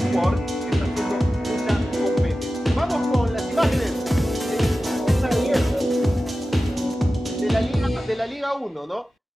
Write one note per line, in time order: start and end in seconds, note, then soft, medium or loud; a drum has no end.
0.00 0.17 B2 medium
0.00 0.23 F#3 medium
0.00 0.19 B3 medium
0.00 0.23 B3 medium
0.00 0.19 D4 medium
0.00 0.23 D4 medium
0.00 0.19 F#4 medium
0.00 0.23 F#4 medium
0.00 0.20 B4 loud
0.00 shaker medium
0.13 closed hi-hat soft
0.13 shaker soft
0.23 0.37 A3 medium
0.23 0.91 B3 medium
0.23 0.92 D4 medium
0.23 0.37 D4 loud
0.23 0.92 F#4 medium
0.23 0.35 F#4 loud
0.23 0.92 A4 medium
0.23 0.92 B4 medium
0.23 kick loud
0.23 closed hi-hat medium
0.23 shaker soft
0.36 0.61 D4 soft
0.36 0.59 F#4 medium
0.36 closed hi-hat medium
0.48 open hi-hat loud
0.48 shaker medium
0.60 0.71 D4 soft
0.60 0.72 F#4 medium
0.60 closed hi-hat soft
0.60 shaker soft
0.72 0.95 A3 medium
0.72 0.96 D4 medium
0.72 0.97 F#4 medium
0.72 kick loud
0.72 snare loud
0.72 closed hi-hat medium
0.72 shaker soft
0.85 closed hi-hat soft
0.96 1.09 F#3 medium
0.96 1.10 A3 medium
0.96 1.88 B3 medium
0.96 1.88 D#4 medium
0.96 1.09 D#4 medium
0.96 1.89 F#4 medium
0.96 1.08 F#4 medium
0.96 1.89 A4 medium
0.96 1.89 B4 medium
0.96 open hi-hat loud
0.96 shaker medium
1.09 1.34 A3 soft
1.09 1.33 D#4 medium
1.09 1.32 F#4 medium
1.09 shaker soft
1.21 kick loud
1.21 closed hi-hat medium
1.21 shaker soft
1.33 1.44 A3 medium
1.33 1.44 D#4 medium
1.33 1.44 F#4 medium
1.33 closed hi-hat medium
1.44 1.57 F#3 medium
1.44 1.58 A3 medium
1.44 1.57 D#4 medium
1.44 1.56 F#4 medium
1.44 open hi-hat loud
1.44 shaker medium
1.57 1.68 A3 medium
1.57 1.68 D#4 medium
1.57 1.69 F#4 medium
1.57 shaker soft
1.68 1.93 F#3 medium
1.68 1.92 A3 medium
1.68 1.93 D#4 loud
1.68 1.94 F#4 loud
1.68 kick loud
1.68 snare loud
1.68 closed hi-hat medium
1.68 shaker soft
1.82 closed hi-hat soft
1.92 2.85 B3 medium
1.92 2.06 B3 medium
1.92 2.85 D4 medium
1.92 2.06 D4 medium
1.92 2.86 E4 medium
1.92 2.86 G4 medium
1.92 2.04 G4 medium
1.92 2.86 B4 medium
1.92 open hi-hat loud
1.92 shaker medium
2.06 2.16 D4 soft
2.06 2.17 G4 medium
2.06 closed hi-hat soft
2.06 shaker soft
2.17 2.30 B3 loud
2.17 2.31 D4 medium
2.17 2.29 G4 loud
2.17 kick loud
2.17 closed hi-hat medium
2.17 shaker soft
2.30 2.55 D4 medium
2.30 2.53 G4 medium
2.30 closed hi-hat medium
2.42 open hi-hat loud
2.42 shaker medium
2.54 2.65 D4 medium
2.54 2.65 G4 medium
2.54 closed hi-hat soft
2.54 shaker soft
2.65 2.89 B3 medium
2.65 2.89 D4 medium
2.65 2.90 G4 medium
2.65 kick loud
2.65 snare loud
2.65 closed hi-hat medium
2.65 shaker soft
2.79 closed hi-hat medium
2.89 3.03 F#3 medium
2.89 4.06 B3 medium
2.89 3.03 B3 medium
2.89 4.06 D4 medium
2.89 3.02 D4 medium
2.89 4.06 F#4 medium
2.89 3.01 F#4 medium
2.89 4.07 B4 loud
2.89 open hi-hat loud
2.89 shaker medium
3.02 3.27 B3 soft
3.02 3.27 D4 medium
3.02 3.26 F#4 medium
3.02 shaker soft
3.14 kick loud
3.14 closed hi-hat medium
3.14 shaker soft
3.27 3.37 B3 medium
3.27 3.38 D4 medium
3.27 3.38 F#4 medium
3.27 closed hi-hat medium
3.38 3.51 F#3 medium
3.38 3.51 B3 medium
3.38 3.51 D4 medium
3.38 3.50 F#4 medium
3.38 open hi-hat loud
3.38 shaker medium
3.51 3.61 B3 medium
3.51 3.62 D4 medium
3.51 3.62 F#4 medium
3.51 shaker soft
3.62 3.85 F#3 loud
3.62 3.86 B3 medium
3.62 3.86 D4 medium
3.62 3.87 F#4 loud
3.62 kick loud
3.62 snare loud
3.62 closed hi-hat medium
3.62 shaker soft
3.76 closed hi-hat medium
3.86 3.99 F#3 medium
3.86 4.00 B3 medium
3.86 3.99 D4 medium
3.86 3.98 F#4 medium
3.86 open hi-hat loud
3.86 shaker medium
3.99 4.11 B3 soft
3.99 4.10 D4 soft
3.99 4.11 F#4 medium
3.99 closed hi-hat soft
3.99 shaker soft
4.10 4.24 F#3 medium
4.10 4.24 A3 medium
4.10 4.79 B3 medium
4.10 4.79 D4 medium
4.10 4.23 D4 loud
4.10 4.79 F#4 medium
4.10 4.22 F#4 medium
4.10 4.79 A4 medium
4.10 4.79 B4 medium
4.10 kick loud
4.10 closed hi-hat medium
4.10 shaker soft
4.23 4.48 A3 medium
4.23 4.48 D4 medium
4.23 4.46 F#4 medium
4.23 closed hi-hat medium
4.35 open hi-hat loud
4.35 shaker medium
4.48 4.58 A3 medium
4.48 4.59 D4 medium
4.48 4.59 F#4 medium
4.48 closed hi-hat soft
4.48 shaker soft
4.59 4.82 F#3 medium
4.59 4.82 A3 loud
4.59 4.84 F#4 medium
4.59 kick loud
4.59 snare loud
4.59 closed hi-hat medium
4.59 shaker soft
4.72 closed hi-hat medium
4.83 4.96 F#3 medium
4.83 4.97 A3 medium
4.83 5.75 B3 medium
4.83 5.76 D#4 medium
4.83 4.96 D#4 medium
4.83 5.76 F#4 medium
4.83 4.95 F#4 medium
4.83 5.76 A4 medium
4.83 5.76 B4 medium
4.83 open hi-hat loud
4.83 shaker medium
4.96 5.21 A3 medium
4.96 5.20 D#4 medium
4.96 5.19 F#4 medium
4.96 shaker soft
5.08 kick loud
5.08 closed hi-hat medium
5.08 shaker soft
5.20 5.31 A3 medium
5.20 5.31 D#4 medium
5.20 5.32 F#4 medium
5.20 closed hi-hat medium
5.31 5.45 F#3 medium
5.31 5.45 A3 medium
5.31 5.44 D#4 medium
5.31 5.43 F#4 medium
5.31 open hi-hat loud
5.31 shaker medium
5.44 5.55 A3 medium
5.44 5.55 D#4 medium
5.44 5.56 F#4 medium
5.44 shaker soft
5.55 5.80 F#3 medium
5.55 5.79 A3 medium
5.55 kick loud
5.55 snare loud
5.55 closed hi-hat medium
5.55 shaker soft
5.69 closed hi-hat medium
5.80 6.72 B3 medium
5.80 6.03 B3 medium
5.80 6.72 D4 medium
5.80 6.04 D4 medium
5.80 6.73 E4 medium
5.80 6.73 G4 medium
5.80 6.04 G4 medium
5.80 6.73 B4 medium
5.80 open hi-hat loud
5.80 shaker medium
5.93 closed hi-hat soft
5.93 shaker soft
6.04 6.17 B3 medium
6.04 6.18 D4 medium
6.04 6.16 G4 loud
6.04 kick loud
6.04 closed hi-hat medium
6.04 shaker soft
6.17 6.42 D4 medium
6.17 6.40 G4 medium
6.17 closed hi-hat medium
6.29 open hi-hat loud
6.29 shaker medium
6.41 6.52 D4 soft
6.41 6.53 G4 medium
6.41 closed hi-hat soft
6.41 shaker soft
6.52 6.76 B3 medium
6.52 6.77 D4 medium
6.52 6.77 G4 medium
6.52 kick loud
6.52 snare loud
6.52 closed hi-hat medium
6.52 shaker soft
6.66 closed hi-hat medium
6.76 6.90 F#3 medium
6.76 7.71 B3 medium
6.76 6.90 B3 medium
6.76 7.74 D4 medium
6.76 6.89 D4 medium
6.76 7.72 F#4 medium
6.76 6.88 F#4 medium
6.76 7.74 B4 loud
6.76 open hi-hat loud
6.76 shaker medium
6.90 7.14 B3 soft
6.90 7.13 D4 medium
6.90 7.12 F#4 medium
6.90 closed hi-hat soft
6.90 shaker soft
7.01 kick loud
7.01 closed hi-hat medium
7.01 shaker soft
7.14 7.24 B3 medium
7.14 7.25 D4 medium
7.14 7.25 F#4 medium
7.14 closed hi-hat medium
7.25 7.38 F#3 medium
7.25 7.38 B3 medium
7.25 7.38 D4 medium
7.25 7.37 F#4 medium
7.25 snare soft
7.25 open hi-hat loud
7.25 shaker medium
7.38 7.48 B3 soft
7.38 7.49 D4 medium
7.38 7.49 F#4 medium
7.38 closed hi-hat soft
7.38 shaker soft
7.49 7.72 F#3 medium
7.49 7.73 B3 medium
7.49 7.74 F#4 medium
7.49 kick loud
7.49 snare loud
7.49 closed hi-hat medium
7.49 shaker soft
7.63 closed hi-hat medium
7.73 7.96 B1 loud
7.73 7.93 F#3 medium
7.73 7.94 A3 medium
7.73 7.91 B3 medium
7.73 7.92 D#4 medium
7.73 7.94 D#4 medium
7.73 7.92 F#4 medium
7.73 7.94 F#4 medium
7.73 7.92 A4 medium
7.73 7.93 B4 medium
7.73 kick loud
7.73 crash medium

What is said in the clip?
jugador que está haciendo mucha competencia. Vamos con las imágenes de la Liga, de la Liga 1, ¿no?